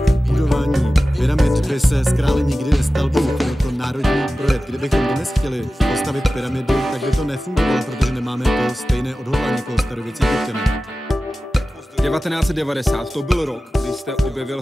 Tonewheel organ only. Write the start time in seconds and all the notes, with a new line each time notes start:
0.30 B2 F#3
0.51 A3 B3 D4
0.74 B2 F#3
1.18 B2 F#3
1.39 A3 B3 D4
1.62 B2 F#3
2.07 B2 F#3
2.27 A3 B3 D4
2.51 B3 D4
2.95 B2 F#3
3.16 A3 B3 D4
3.39 B2 F#3
3.83 E2 B2
4.04 G3 D4 E4
4.27 E2 B2
4.71 E2 B2
4.92 G3 D4 E4
5.16 E2 B2
5.59 E2 B2
5.80 G3 D4 E4
6.04 E2 B2
6.48 E2 B2
6.68 G3 D4 E4